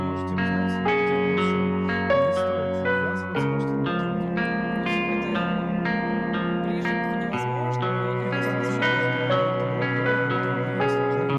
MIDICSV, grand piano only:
0, 0, Header, 1, 2, 480
1, 0, Start_track
1, 0, Tempo, 993377
1, 1622, Time_signature, 4, 2, 24, 8
1, 5496, End_track
2, 0, Start_track
2, 0, Title_t, "Grand piano"
2, 0, Program_c, 0, 0
2, 412, Note_on_c, 0, 68, 70
2, 1015, Note_on_c, 0, 73, 92
2, 1036, Note_off_c, 0, 68, 0
2, 1359, Note_off_c, 0, 73, 0
2, 1377, Note_on_c, 0, 71, 69
2, 1618, Note_on_c, 0, 70, 58
2, 1627, Note_off_c, 0, 71, 0
2, 2321, Note_off_c, 0, 70, 0
2, 4260, Note_on_c, 0, 71, 70
2, 4492, Note_on_c, 0, 73, 69
2, 4506, Note_off_c, 0, 71, 0
2, 4859, Note_on_c, 0, 71, 75
2, 4865, Note_off_c, 0, 73, 0
2, 5217, Note_on_c, 0, 68, 64
2, 5229, Note_off_c, 0, 71, 0
2, 5496, Note_off_c, 0, 68, 0
2, 5496, End_track
0, 0, End_of_file